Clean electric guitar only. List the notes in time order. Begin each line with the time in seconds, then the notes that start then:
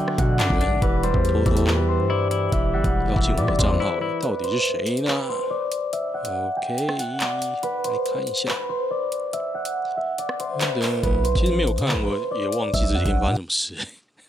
Already playing: D3 F#3
0.40 D4
0.61 D4
0.82 E3
1.04 G3
1.46 E3
1.67 E3
2.10 E4
2.31 E4
2.52 E3
2.74 G3
3.16 E3
3.38 E3
3.80 E4
4.01 E4